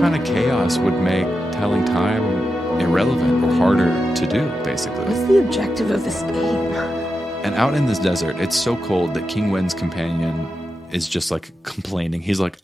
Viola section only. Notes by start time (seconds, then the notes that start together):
Already playing: B3 D#4
0.30 A3 F#4
0.77 B3 D#4
1.25 A3 F#4
1.72 B3 D#4
2.20 A3 F#4
2.70 B3 D#4
3.23 A3 F#4
3.77 B3 D#4
4.31 A3 F#4
4.88 B3 D#4
5.49 A3 F#4
6.06 G#3 E4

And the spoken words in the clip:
kind of chaos would make telling time irrelevant or harder to do, basically? What's the objective of this game? And out in this desert, it's so cold that King Wen's companion is just like complaining. He's like,